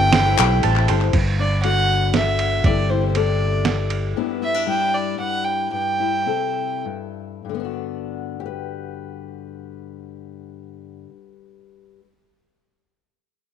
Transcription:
Already playing: G1 G2 G3 A3 C4 E4 G4 A4 C5 E5 G5 A5
0.12 G3 A3 C4 E4 G4 A4 C5 E5 C6, snare, ride
0.38 B1 A3 E4 G4 C5 E5 G5, clap
0.63 A1 G3 A3 C4 E4 G4 A4 C5 E5 A5, ride
0.76 clap
0.88 G1 A3 C4 E4 G4 A4 C5 G5 C6, ride
1.01 clap
1.13 G1 G2, kick, crash, ride
1.39 D4 D5
1.63 D3 F#4 F#5, ride
2.14 D3 E5, snare, ride
2.39 ride
2.64 G1 G2 C3 G3 E4 A4 D5, kick, ride
2.90 E4 C5
3.08 C5
3.15 C3 A4 D5, ride
3.65 G2, snare, ride
3.90 ride
4.16 G2 G3 B3 D4 E4
4.42 B3 E5
4.54 D4
4.67 G3 E4 G5
4.94 D5
5.18 G2 F#5
5.44 G5
5.72 G2 G5
6.00 E4
6.26 C3 A4
6.85 G2
7.45 G2
7.49 D3
7.54 B3
7.60 D4
7.65 F#4
8.40 G4
8.46 B4

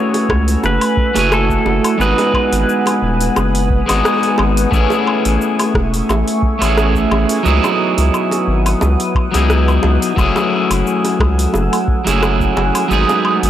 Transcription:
Already playing: A3 C#4 E4 F#4 G#4 C#5 F#5 G#5 E6
0.14 open hi-hat, high bongo, cabasa
0.29 C#2, kick, cross-stick, low woodblock
0.48 open hi-hat, cabasa
0.64 F#1 B4, high bongo, cabasa
0.81 open hi-hat, cabasa, low woodblock
0.97 kick
1.14 F#1 A3 C#4 E4 F#4, open hi-hat, high bongo, cabasa
1.19 G#5
1.32 A4, cross-stick, cabasa, low woodblock
1.50 kick, cabasa
1.66 F#1, high bongo
1.84 open hi-hat, cabasa, low woodblock
1.98 G#1 G#3 B3 D#4 F#4 B4 D#6, cabasa
2.02 G#4
2.18 open hi-hat, high bongo, cabasa
2.34 kick, low woodblock
2.52 G#1, open hi-hat, cabasa
2.69 cabasa
2.86 open hi-hat, high bongo, cabasa, low woodblock
3.02 D#1
3.21 open hi-hat, cabasa
3.36 F#1, high bongo, cabasa, low woodblock
3.55 open hi-hat, cabasa
3.70 kick
3.86 G#1 G#3 B3 D#4 F#4, open hi-hat, high bongo, cabasa, low woodblock
3.91 G#4
4.05 cross-stick, cabasa
4.23 open hi-hat, cabasa
4.38 G#1, high bongo, low woodblock
4.57 open hi-hat, cabasa
4.71 A1 A3 B3 C#4 E4 E5 G#5 C#6, kick, cabasa
4.75 G#4
4.90 high bongo, cabasa
5.07 low woodblock
5.25 A1, open hi-hat, cabasa
5.41 cabasa
5.59 open hi-hat, high bongo, cabasa, low woodblock
5.74 E1, kick, cross-stick
5.94 open hi-hat, cabasa
6.09 A1, high bongo, cabasa, low woodblock
6.28 open hi-hat, cabasa
6.43 kick
6.59 A1 A3 B3 C#4 E4, open hi-hat, high bongo, cabasa, low woodblock
6.64 G#4
6.77 cross-stick, cabasa
6.95 kick, cabasa
7.11 A1, high bongo, low woodblock
7.29 open hi-hat, cabasa
7.43 C#2 F#3 B3 D#4 E4 B4 F#5 D#6, cabasa
7.48 G#4
7.64 high bongo, cabasa, low woodblock
7.98 C#2, open hi-hat, cabasa
8.14 cabasa, low woodblock
8.31 open hi-hat, high bongo, cabasa
8.48 G#1
8.66 open hi-hat, cabasa, low woodblock
8.81 C#2, high bongo, cabasa
9.00 open hi-hat, cabasa
9.15 kick, low woodblock
9.31 C#2 F#3 B3 D#4 E4, open hi-hat, high bongo, cabasa
9.36 G#4
9.50 cross-stick, cabasa
9.68 cabasa, low woodblock
9.83 C#2, high bongo
10.02 open hi-hat, cabasa
10.16 F#1 F#3 A3 C#4 E4 G#5 E6, kick, cabasa, low woodblock
10.21 G#4
10.36 high bongo, cabasa
10.71 F#1, open hi-hat, cabasa, low woodblock
10.87 cabasa
11.04 open hi-hat, high bongo, cabasa
11.20 C#2, kick, cross-stick, low woodblock
11.39 open hi-hat, cabasa
11.54 F#1, high bongo, cabasa
11.73 open hi-hat, cabasa, low woodblock
11.88 kick
12.04 F#1 F#3 A3 C#4 E4, open hi-hat, high bongo, cabasa
12.09 G#4
12.23 cross-stick, cabasa, low woodblock
12.40 kick, cabasa
12.57 F#1, high bongo
12.75 open hi-hat, cabasa, low woodblock
12.88 G#1 F#3 G#3 B3 D#4 G#4 B5 D#6, cabasa
12.93 G#4
13.09 high bongo, cabasa
13.25 low woodblock
13.43 G#1, open hi-hat, cabasa

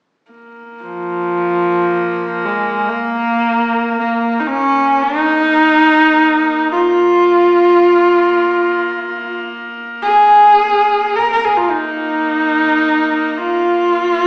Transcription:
0.31 A#3
0.84 F3
2.45 G#3
2.89 A#3
3.99 A#3
4.40 D#4
4.47 C#4
5.02 D#4
5.47 A#3
6.72 F4
10.03 G#4
10.63 A#3
11.16 A#4
11.32 A#4
11.45 G#4
11.57 F4
11.70 D#4
13.38 F4

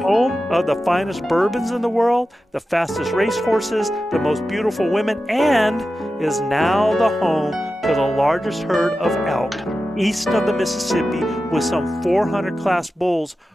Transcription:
Already playing: G#5
0.12 B3 C#4 G#4 G#5
0.29 F#2 C#5
0.49 A3 C#4 F#4
0.71 A3 C#4 F#4
0.92 C#2
1.14 B3 C#4 F4
1.24 F5
1.34 B3 C#4 F4
1.41 G#5
1.57 F#3 C#4 F#4 F#5
2.89 F#2 A4
2.96 B4
3.06 A4
3.13 B4
3.20 A4
3.28 B4
3.36 A4
3.44 B4
3.51 A3 C#4 F#4 A4
3.79 G#4
4.12 F#2 B3 D4 F#4
4.76 G#3 B3 D4 C#5
5.39 F2 F4 G#4 B4
6.00 G#3 C#4
6.28 G#4
6.60 F#2 A3 C#4 F#4
6.91 F#4 A4 C#5
7.23 F#3 A3 C#4
7.52 F#5
7.83 C#2 A4 C#5 E5
8.44 E3 A3 C#4
8.74 D5
9.04 C#2 G3 A3 E4 G4 A4 C#5
9.65 D2 F#3 A3 D4
10.26 D2 F#3 B3 F#4 B4 D5
10.90 D#2 F#3 A3 B3 D#4 F#4 B4
11.22 A4
11.55 E2 B3 E4 G#4
12.23 E3 G#3 B3

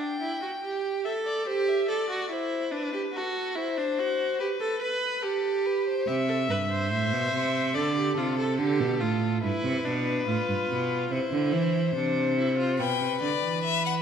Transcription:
Already playing: D4
0.00 G5
0.21 E4
0.42 F#4
0.61 G4
1.04 A4 E5
1.25 D5
1.47 G4 C5
1.68 E5
1.89 A4 D5
2.10 F#4
2.30 E4 C5
2.71 D4 B4
2.93 G4
3.13 F#4 A4
3.55 E4 C5
3.78 D4
3.99 F#4
4.40 G4 B4
4.60 A4
4.82 B4
5.23 G4 A4
5.66 B4
5.87 C5
6.07 C3 G4 E5
6.29 A4
6.49 G2 B4
6.71 C5
6.92 A2 E5
7.13 B2
7.34 C3
7.74 D3 A4 D5
7.97 G4
8.17 C3 F4 A4
8.38 A4
8.59 D3 G4
8.80 B2
9.00 A2 F4
9.42 G2 E4 B4
9.64 C3
9.85 B2 D4
10.27 A2 F4
10.49 G2
10.69 B2
11.11 C3 E4 C5
11.32 D3
11.52 E3
11.95 C3 D4
12.37 E4
12.57 F4
12.79 B2 B4 G5
13.01 C3
13.21 D3 D5
13.43 E3
13.63 E5
13.86 F#5

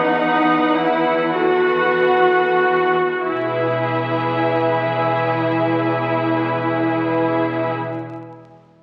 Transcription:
Already playing: E2 D#4 B4 F#5
0.76 E4
1.32 F#4 A4 B4 F#5
3.27 E1 E2 E4 G#4 B4 E5

